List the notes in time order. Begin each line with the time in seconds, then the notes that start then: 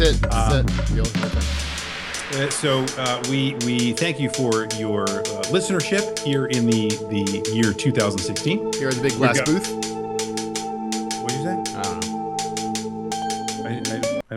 Already playing: G1
0.05 closed hi-hat
0.13 closed hi-hat
0.23 kick, low woodblock
0.32 closed hi-hat
0.50 C2, closed hi-hat
0.60 A1
0.68 snare, closed hi-hat
0.78 low woodblock
0.86 G1, closed hi-hat
1.05 closed hi-hat
1.15 snare
1.23 snare, closed hi-hat, low woodblock
1.33 mid tom
1.41 A3 A4, closed hi-hat, downlifter
1.59 closed hi-hat
1.74 E4
1.78 closed hi-hat
1.88 A4
2.14 closed hi-hat
2.33 closed hi-hat
2.51 E5, closed hi-hat
2.88 closed hi-hat
3.06 closed hi-hat
3.24 closed hi-hat
3.61 closed hi-hat
3.79 closed hi-hat
3.97 closed hi-hat
4.34 closed hi-hat
4.52 closed hi-hat
4.71 closed hi-hat
5.07 closed hi-hat
5.25 closed hi-hat
5.43 closed hi-hat
5.80 closed hi-hat
5.98 closed hi-hat
6.17 closed hi-hat
6.53 closed hi-hat
6.72 closed hi-hat
6.90 closed hi-hat
7.27 closed hi-hat
7.45 closed hi-hat
7.63 closed hi-hat
8.00 closed hi-hat
8.18 closed hi-hat
8.36 G5, closed hi-hat
8.73 closed hi-hat
8.91 closed hi-hat
9.09 closed hi-hat
9.46 closed hi-hat
9.64 closed hi-hat
9.83 closed hi-hat
10.19 closed hi-hat
10.37 closed hi-hat
10.56 closed hi-hat
10.92 closed hi-hat
11.11 closed hi-hat
11.29 closed hi-hat
11.66 closed hi-hat
11.84 closed hi-hat
12.02 closed hi-hat
12.39 closed hi-hat
12.57 closed hi-hat
12.75 closed hi-hat
13.12 C4 G5, closed hi-hat
13.22 G5
13.30 closed hi-hat
13.48 closed hi-hat
13.85 closed hi-hat
14.03 D5, closed hi-hat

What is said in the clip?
it. This Uh, it. The whole- whole thing. Uh, so uh, we we thank you for your uh, listenership here in the the year 2016. Here at the big glass got- booth. What did you say? I don't know. I I, I